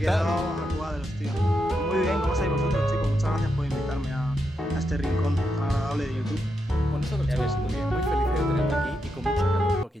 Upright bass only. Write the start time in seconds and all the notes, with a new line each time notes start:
0.03 F#2
0.37 D#2
0.70 E2
1.04 G#2
1.37 F#2
1.58 muted upright bass stroke
1.71 E2
2.04 D#2
2.15 C#2
2.26 G#1
2.38 C#2
2.70 G#1
3.03 G#1
3.37 C#2
3.70 B1
4.03 C#2
4.37 D#2
4.71 E2
5.03 F#2
5.37 G#2
5.69 A2
6.02 G#2
6.36 A2
6.69 D2
7.01 C#2
7.35 G#1
7.69 A1
8.02 B1
8.36 C#2
8.70 D2
8.81 B1
8.92 A1
9.03 E2
9.36 F#2
9.69 G#2